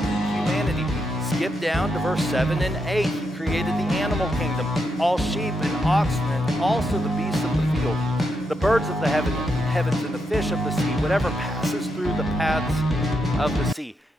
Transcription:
<<
  \new Staff \with { instrumentName = "Overdriven electric guitar" } { \clef bass \time 4/4 \key gis \minor \tempo 4 = 140 gis,4 b,8 dis8 b,4 r4 | gis,4 b,8 dis8 b,4 r4 | gis,4 b,8 dis8 b,4 r4 | gis,4 b,8 dis8 b,4 gis,8 b,8 |
gis,4 b,8 dis8 b,4 r4 | gis,4 b,8 dis8 b,4 r4 | gis,4 b,8 dis8 b,4 r4 | gis,4 b,8 dis8 b,4 gis,8 b,8 | }
  \new Staff \with { instrumentName = "Picked electric bass" } { \clef bass \time 4/4 \key gis \minor gis,,4 b,,8 dis,8 b,,4 r4 | gis,,4 b,,8 dis,8 b,,4 r4 | gis,,4 b,,8 dis,8 b,,4 r4 | gis,,4 b,,8 dis,8 b,,4 gis,,8 b,,8 |
gis,,4 b,,8 dis,8 b,,4 r4 | gis,,4 b,,8 dis,8 b,,4 r4 | gis,,4 b,,8 dis,8 b,,4 r4 | gis,,4 b,,8 dis,8 b,,4 gis,,8 b,,8 | }
  \new DrumStaff \with { instrumentName = "Drums" } \drummode { \time 4/4 <cymc bd>8 hho8 <hho sn>8 <hho bd>8 <hho bd>8 hho8 <hho sn>8 <hho sn>8 | <hho bd>8 hho8 <hho sn>8 <hho bd>8 <hho bd>8 hho8 <hho sn>8 hho8 | <hho bd>8 hho8 <hho sn>8 <hho bd>8 <hho bd>8 hho8 <hho sn>8 <hho sn>8 | <hho bd>8 hho8 <hho sn>8 <hho bd>8 <hho bd>8 hho8 <hho sn>8 tommh16 bd16 |
<hho bd>8 hho8 <hho sn>8 <hho bd>8 <hho bd>8 hho8 <hho sn>8 hho8 | <hho bd>8 hho8 <hho sn>8 <hho bd>8 <hho bd>8 hho8 <hho sn>8 <hho sn>8 | <hho bd>8 hho8 <hho sn>8 <hho bd>8 <hho bd>8 hho8 <hho sn>8 <hho sn>8 | bd8 bd8 bd8 bd8 bd16 sn16 bd16 sn16 bd16 sn16 bd16 sn16 | }
>>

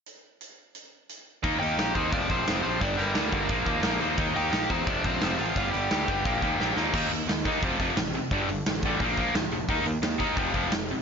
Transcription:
<<
  \new Staff \with { instrumentName = "Overdriven electric guitar" } { \time 4/4 \key ees \lydian \tempo 4 = 174 r1 | r8 <g' g''>4 <c' c''>8 <d' d''>8 <c' c''>4 <c' c''>8 | <d' d''>8 <bes bes'>2. r8 | r8 <g' g''>4 <c' c''>8 <d' d''>8 <c' c''>4 <f' f''>8 |
<f' f''>8 <g' g''>2. r8 | r1 | r1 | r1 | }
  \new Staff \with { instrumentName = "Distorted electric guitar" } { \clef bass \time 4/4 \key ees \lydian r1 | <ees bes ees'>8 <ees bes ees'>8 <ees bes ees'>8 <ees bes ees'>8 <f, c f>8 <f, c f>8 <f, c f>8 <f, c f>8 | <g, d g>8 <g, d g>8 <g, d g>8 <g, d g>8 <bes, f bes>8 <bes, f bes>8 <bes, f bes>8 <bes, f bes>8 | <ees bes ees'>8 <ees bes ees'>8 <ees bes ees'>8 <ees bes ees'>8 <f, c f>8 <f, c f>8 <f, c f>8 <f, c f>8 |
<g, d g>8 <g, d g>8 <g, d g>8 <g, d g>8 <bes, f bes>8 <bes, f bes>8 <bes, f bes>8 <bes, f bes>8 | <ees bes ees'>8 <ees bes>8 <ees bes>8 <ees bes ees'>8 <f, c f>8 <f, c f>8 <f, c>8 <f, c>8 | <g, d g>8 <g, d>8 <g, d>8 <g, d g>8 <bes, f bes>8 <bes, f bes>8 <bes, f>8 <bes, f>8 | <ees bes ees'>8 <ees bes>8 <ees bes>8 <ees bes ees'>8 <f, c f>8 <f, c f>8 <f, c>8 <f, c>8 | }
  \new Staff \with { instrumentName = "Picked electric bass" } { \clef bass \time 4/4 \key ees \lydian r1 | ees,8 ees,8 bes,,8 ees,8 f,,8 bes,,8 f,,8 bes,,8 | g,,8 g,,8 d,8 g,,8 bes,,8 ees,8 bes,,8 ees,8 | ees,8 ees,8 bes,,8 e,8 f,,8 bes,,8 f,,8 a,,8 |
g,,8 g,,8 d,8 g,,8 bes,,8 ees,8 bes,,8 ees,8 | ees,8 ees,8 ees,4 f,,8 f,,8 a,,4 | g,,8 g,,8 a,,4 bes,,4 d,8 f,,8 | ees,8 ees,8 ees,4 f,,8 f,,8 f,,4 | }
  \new DrumStaff \with { instrumentName = "Drums" } \drummode { \time 4/4 hh4 hh4 hh4 hh4 | <hho bd>8 hho8 <hho sn>8 <hho bd>8 <hho bd>8 <hho bd>8 <hho sn>8 hho8 | <hho bd>8 hho8 <hho sn>8 <hho bd>8 <hho bd>8 <hho bd>8 <hho sn>8 hho8 | <hho bd>8 hho8 <hho sn>8 <hho bd>8 <hho bd>8 <hho bd>8 <hho sn>8 hho8 |
<hho bd>8 hho8 <hho sn>8 <hho bd>8 <hho bd>8 <hho bd>8 sn8 sn8 | <cymc bd>8 hho8 <hho sn>8 <hho bd>8 <hho bd>8 <hho bd>8 <hho sn>8 hho8 | <hho bd>8 hho8 <hho sn>8 <hho bd>8 <hho bd>8 <hho bd>8 <hho sn>8 hho8 | <hho bd>8 hho8 <hho sn>8 <hho bd>8 <hho bd>8 <hho bd>8 <hho sn>8 hho8 | }
>>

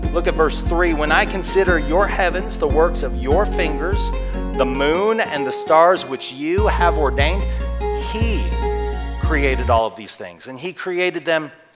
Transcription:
<<
  \new Staff \with { instrumentName = "Ambient pad" } { \time 4/4 \key ges \lydian \tempo 4 = 147 r1 | r1 | r1 | r1 |
<des' bes' f'' bes''>1~ | <des' bes' f'' bes''>1 | }
  \new Staff \with { instrumentName = "Nylon-string guitar" } { \time 4/4 \key ges \lydian f'8 ees'4 f'8 a'8 c''8 a'8 bes'8 | c''8. bes'16 a'8. ges'16 r8 f'4. | ges'8 aes'4 bes'8 c''8 des''8 aes'8 bes'8 | c''8. bes'16 aes'8. ges'16 r8 f'4. |
bes'8 aes'4 bes'8 c''8 des''8 aes'8 bes'8 | c''8. bes'16 aes'8. ges'16 r8 f'4. | }
  \new Staff \with { instrumentName = "Grand piano" } { \time 4/4 \key ges \lydian <f a c' f'>8. <f a c' f'>4.~ <f a c' f'>16 <f a c' ees'>4. | <f a c' f'>8. <f a c' f'>8. <f a c' f'>4 <f a c' f'>4. | <ges bes des' ges'>8. <ges bes des' f'>4.~ <ges bes des' f'>16 <ges bes des' ges'>4. | r1 |
r1 | r1 | }
  \new Staff \with { instrumentName = "808-style bass" } { \clef bass \time 4/4 \key ges \lydian f,,4. f,,2~ f,,8 | f,,2~ f,,8 f,,4 c,16 f,,16 | ges,,4 f,,8 ges,,2~ ges,,8 | r1 |
bes,,4. bes,,2~ bes,,8 | bes,,2~ bes,,8 bes,,4 f,16 bes,,16 | }
>>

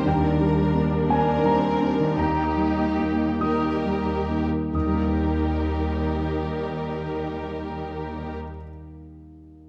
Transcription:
<<
  \new Staff \with { instrumentName = "Violin section" } { \time 6/8 \key ees \major \tempo 4. = 48 << { bes'2.~ | bes'4. bes'4 r8 | bes'2.~ | bes'2. | } \\ { bes'4. bes'4. | g'4. g'4 r8 | g'2.~ | g'2. | } >> }
  \new Staff \with { instrumentName = "Grand piano" } { \time 6/8 \key ees \major g''4. aes''8 bes''4 | bes''4. ees'''4. | <ees, ees g bes ees' bes' ees'''>2.~ | <ees, ees g bes ees' bes' ees'''>2. | }
  \new Staff \with { instrumentName = "Grand piano" } { \time 6/8 \key ees \major ees,8 <g d'>8 <bes d'>8 <bes d'>8 <g d'>8 <bes d'>8 | ees,8 <g ees'>8 <bes ees'>8 <bes ees'>8 <g ees'>8 <bes ees'>8 | r2. | r2. | }
  \new Staff \with { instrumentName = "Viola section" } { \time 6/8 \key ees \major << { d'2. | ees'4. ees'4 r8 | ees'2.~ | ees'2. | } \\ { g4. c'4. | bes4. g4 r8 | g2.~ | g2. | } >> }
  \new Staff \with { instrumentName = "Harp" } { \time 6/8 \key ees \major << { r2. | r2. | <ees g bes ees' bes'>2.~ | <ees g bes ees' bes'>2. | } \\ { <ees g bes d'>2. | <ees g bes ees'>2.~ | <ees g bes ees'>2.~ | <ees g bes ees'>2. | } >> }
  \new Staff \with { instrumentName = "Cello section" } { \clef bass \time 6/8 \key ees \major ees,2.~ | ees,2~ ees,8 r8 | ees,2.~ | ees,2. | }
>>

